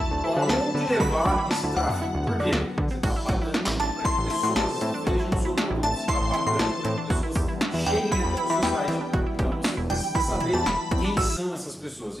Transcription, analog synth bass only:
0.11 D2
0.36 D3
0.49 D2
0.75 D3
1.00 D2
1.25 D2
1.64 D2
1.76 D2
2.14 D2
2.40 D3
2.53 D2
2.78 D3
3.03 A1
3.29 A1
3.67 A1
3.80 A1
4.18 A1
4.43 A2
4.56 A1
4.81 A2
5.07 A1
5.32 A1
5.70 A1
5.83 A1
6.21 A1
6.47 A2
6.59 A1
6.85 A2
7.10 E2
7.36 E2
7.74 E2
7.87 E2
8.25 E2
8.50 E3
8.63 E2
8.88 E3
9.14 E1
9.39 E1
9.77 E1
9.90 E1
10.28 E1
10.53 E2
10.66 E1
10.91 E2
11.17 A1

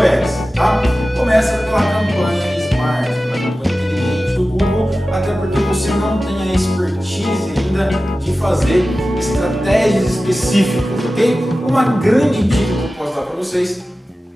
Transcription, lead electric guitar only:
0.57 B4
1.82 D#5
2.13 D5
2.44 D5
2.75 D#5
3.07 B4
3.37 A4
3.70 B4

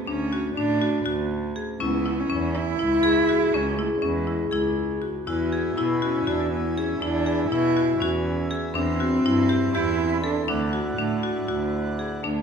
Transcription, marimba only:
0.07 D4
0.33 F#4
0.57 D4
0.81 F#4
1.06 F#4
1.56 G#4
1.80 C#4
2.06 E4
2.30 C#4
2.55 E4
2.79 E4
3.29 F#4
3.54 C#4
3.79 E4
4.02 C#4
4.27 E4
4.52 E4
5.02 F#4
5.27 E4
5.52 G#4
5.78 E4
6.02 F#4
6.27 F#4
6.78 G#4
7.02 E4
7.26 G#4
7.52 E4
7.77 F#4
8.02 F#4
8.51 G#4
8.75 D4
9.00 F#4
9.26 E4
9.49 G4
9.75 G4
10.24 A4
10.48 D4
10.73 F#4
10.98 D4
11.23 F#4
11.49 F#4
11.99 G#4
12.24 D4

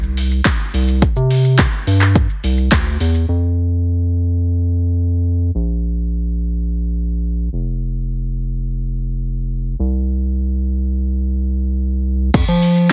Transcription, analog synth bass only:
Already playing: C2
0.74 C2
1.16 C3
1.87 G2
2.44 C2
2.72 D2
3.00 E2
3.29 F2
5.55 A#1
7.53 F1
9.80 C2
12.34 F2
12.48 F3

